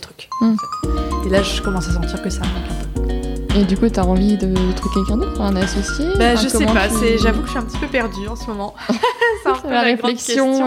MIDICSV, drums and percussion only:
0, 0, Header, 1, 2, 480
1, 0, Start_track
1, 0, Tempo, 530973
1, 758, Time_signature, 4, 2, 24, 8
1, 8397, End_track
2, 0, Start_track
2, 0, Title_t, "Drums"
2, 758, Note_on_c, 9, 36, 120
2, 758, Note_on_c, 9, 42, 85
2, 849, Note_off_c, 9, 36, 0
2, 849, Note_off_c, 9, 42, 0
2, 883, Note_on_c, 9, 42, 35
2, 974, Note_off_c, 9, 42, 0
2, 1002, Note_on_c, 9, 42, 91
2, 1092, Note_off_c, 9, 42, 0
2, 1118, Note_on_c, 9, 42, 52
2, 1208, Note_off_c, 9, 42, 0
2, 1239, Note_on_c, 9, 36, 111
2, 1240, Note_on_c, 9, 42, 73
2, 1243, Note_on_c, 9, 38, 98
2, 1249, Note_on_c, 9, 39, 82
2, 1330, Note_off_c, 9, 36, 0
2, 1331, Note_off_c, 9, 42, 0
2, 1334, Note_off_c, 9, 38, 0
2, 1339, Note_off_c, 9, 39, 0
2, 1365, Note_on_c, 9, 42, 36
2, 1455, Note_off_c, 9, 42, 0
2, 1479, Note_on_c, 9, 42, 78
2, 1569, Note_off_c, 9, 42, 0
2, 1599, Note_on_c, 9, 42, 57
2, 1690, Note_off_c, 9, 42, 0
2, 1717, Note_on_c, 9, 36, 111
2, 1722, Note_on_c, 9, 42, 90
2, 1807, Note_off_c, 9, 36, 0
2, 1813, Note_off_c, 9, 42, 0
2, 1845, Note_on_c, 9, 42, 37
2, 1936, Note_off_c, 9, 42, 0
2, 1960, Note_on_c, 9, 42, 79
2, 2050, Note_off_c, 9, 42, 0
2, 2084, Note_on_c, 9, 42, 61
2, 2174, Note_off_c, 9, 42, 0
2, 2199, Note_on_c, 9, 36, 103
2, 2202, Note_on_c, 9, 42, 86
2, 2203, Note_on_c, 9, 38, 105
2, 2209, Note_on_c, 9, 39, 79
2, 2290, Note_off_c, 9, 36, 0
2, 2293, Note_off_c, 9, 42, 0
2, 2294, Note_off_c, 9, 38, 0
2, 2300, Note_off_c, 9, 39, 0
2, 2440, Note_on_c, 9, 46, 73
2, 2531, Note_off_c, 9, 46, 0
2, 2559, Note_on_c, 9, 42, 61
2, 2650, Note_off_c, 9, 42, 0
2, 2679, Note_on_c, 9, 36, 122
2, 2679, Note_on_c, 9, 42, 89
2, 2769, Note_off_c, 9, 36, 0
2, 2770, Note_off_c, 9, 42, 0
2, 2803, Note_on_c, 9, 42, 35
2, 2893, Note_off_c, 9, 42, 0
2, 2923, Note_on_c, 9, 42, 85
2, 3013, Note_off_c, 9, 42, 0
2, 3039, Note_on_c, 9, 42, 55
2, 3130, Note_off_c, 9, 42, 0
2, 3160, Note_on_c, 9, 36, 112
2, 3161, Note_on_c, 9, 42, 81
2, 3164, Note_on_c, 9, 38, 102
2, 3169, Note_on_c, 9, 39, 72
2, 3250, Note_off_c, 9, 36, 0
2, 3251, Note_off_c, 9, 42, 0
2, 3254, Note_off_c, 9, 38, 0
2, 3260, Note_off_c, 9, 39, 0
2, 3286, Note_on_c, 9, 42, 35
2, 3376, Note_off_c, 9, 42, 0
2, 3400, Note_on_c, 9, 42, 84
2, 3490, Note_off_c, 9, 42, 0
2, 3517, Note_on_c, 9, 42, 55
2, 3608, Note_off_c, 9, 42, 0
2, 3638, Note_on_c, 9, 36, 103
2, 3644, Note_on_c, 9, 42, 100
2, 3728, Note_off_c, 9, 36, 0
2, 3735, Note_off_c, 9, 42, 0
2, 3765, Note_on_c, 9, 42, 36
2, 3856, Note_off_c, 9, 42, 0
2, 3879, Note_on_c, 9, 42, 73
2, 3970, Note_off_c, 9, 42, 0
2, 4001, Note_on_c, 9, 42, 58
2, 4092, Note_off_c, 9, 42, 0
2, 4119, Note_on_c, 9, 36, 113
2, 4123, Note_on_c, 9, 42, 77
2, 4124, Note_on_c, 9, 38, 111
2, 4130, Note_on_c, 9, 39, 81
2, 4210, Note_off_c, 9, 36, 0
2, 4213, Note_off_c, 9, 42, 0
2, 4214, Note_off_c, 9, 38, 0
2, 4220, Note_off_c, 9, 39, 0
2, 4356, Note_on_c, 9, 46, 71
2, 4446, Note_off_c, 9, 46, 0
2, 4479, Note_on_c, 9, 42, 62
2, 4569, Note_off_c, 9, 42, 0
2, 4597, Note_on_c, 9, 42, 96
2, 4598, Note_on_c, 9, 36, 125
2, 4687, Note_off_c, 9, 42, 0
2, 4688, Note_off_c, 9, 36, 0
2, 4721, Note_on_c, 9, 42, 35
2, 4811, Note_off_c, 9, 42, 0
2, 4839, Note_on_c, 9, 42, 87
2, 4929, Note_off_c, 9, 42, 0
2, 4957, Note_on_c, 9, 42, 51
2, 5048, Note_off_c, 9, 42, 0
2, 5077, Note_on_c, 9, 42, 73
2, 5078, Note_on_c, 9, 36, 99
2, 5080, Note_on_c, 9, 38, 95
2, 5086, Note_on_c, 9, 39, 81
2, 5168, Note_off_c, 9, 42, 0
2, 5169, Note_off_c, 9, 36, 0
2, 5171, Note_off_c, 9, 38, 0
2, 5176, Note_off_c, 9, 39, 0
2, 5205, Note_on_c, 9, 42, 36
2, 5296, Note_off_c, 9, 42, 0
2, 5318, Note_on_c, 9, 42, 77
2, 5408, Note_off_c, 9, 42, 0
2, 5437, Note_on_c, 9, 42, 60
2, 5527, Note_off_c, 9, 42, 0
2, 5556, Note_on_c, 9, 36, 110
2, 5562, Note_on_c, 9, 42, 91
2, 5647, Note_off_c, 9, 36, 0
2, 5653, Note_off_c, 9, 42, 0
2, 5683, Note_on_c, 9, 42, 39
2, 5774, Note_off_c, 9, 42, 0
2, 5798, Note_on_c, 9, 42, 75
2, 5889, Note_off_c, 9, 42, 0
2, 5921, Note_on_c, 9, 42, 56
2, 6012, Note_off_c, 9, 42, 0
2, 6037, Note_on_c, 9, 36, 110
2, 6038, Note_on_c, 9, 42, 84
2, 6039, Note_on_c, 9, 38, 104
2, 6045, Note_on_c, 9, 39, 85
2, 6127, Note_off_c, 9, 36, 0
2, 6129, Note_off_c, 9, 42, 0
2, 6130, Note_off_c, 9, 38, 0
2, 6135, Note_off_c, 9, 39, 0
2, 6275, Note_on_c, 9, 46, 69
2, 6365, Note_off_c, 9, 46, 0
2, 6397, Note_on_c, 9, 42, 58
2, 6488, Note_off_c, 9, 42, 0
2, 6516, Note_on_c, 9, 36, 114
2, 6516, Note_on_c, 9, 42, 97
2, 6606, Note_off_c, 9, 42, 0
2, 6607, Note_off_c, 9, 36, 0
2, 6637, Note_on_c, 9, 42, 36
2, 6727, Note_off_c, 9, 42, 0
2, 6758, Note_on_c, 9, 42, 90
2, 6849, Note_off_c, 9, 42, 0
2, 6879, Note_on_c, 9, 42, 56
2, 6969, Note_off_c, 9, 42, 0
2, 6999, Note_on_c, 9, 36, 103
2, 7000, Note_on_c, 9, 42, 74
2, 7003, Note_on_c, 9, 38, 99
2, 7009, Note_on_c, 9, 39, 82
2, 7089, Note_off_c, 9, 36, 0
2, 7091, Note_off_c, 9, 42, 0
2, 7093, Note_off_c, 9, 38, 0
2, 7099, Note_off_c, 9, 39, 0
2, 7124, Note_on_c, 9, 42, 35
2, 7214, Note_off_c, 9, 42, 0
2, 7240, Note_on_c, 9, 42, 82
2, 7330, Note_off_c, 9, 42, 0
2, 7357, Note_on_c, 9, 42, 57
2, 7447, Note_off_c, 9, 42, 0
2, 7477, Note_on_c, 9, 36, 102
2, 7484, Note_on_c, 9, 42, 91
2, 7567, Note_off_c, 9, 36, 0
2, 7574, Note_off_c, 9, 42, 0
2, 7605, Note_on_c, 9, 42, 37
2, 7695, Note_off_c, 9, 42, 0
2, 7722, Note_on_c, 9, 42, 79
2, 7812, Note_off_c, 9, 42, 0
2, 7841, Note_on_c, 9, 42, 57
2, 7931, Note_off_c, 9, 42, 0
2, 7959, Note_on_c, 9, 36, 115
2, 7961, Note_on_c, 9, 42, 81
2, 7962, Note_on_c, 9, 38, 111
2, 7968, Note_on_c, 9, 39, 80
2, 8049, Note_off_c, 9, 36, 0
2, 8051, Note_off_c, 9, 42, 0
2, 8052, Note_off_c, 9, 38, 0
2, 8058, Note_off_c, 9, 39, 0
2, 8078, Note_on_c, 9, 42, 34
2, 8168, Note_off_c, 9, 42, 0
2, 8197, Note_on_c, 9, 46, 67
2, 8288, Note_off_c, 9, 46, 0
2, 8320, Note_on_c, 9, 42, 59
2, 8397, Note_off_c, 9, 42, 0
2, 8397, End_track
0, 0, End_of_file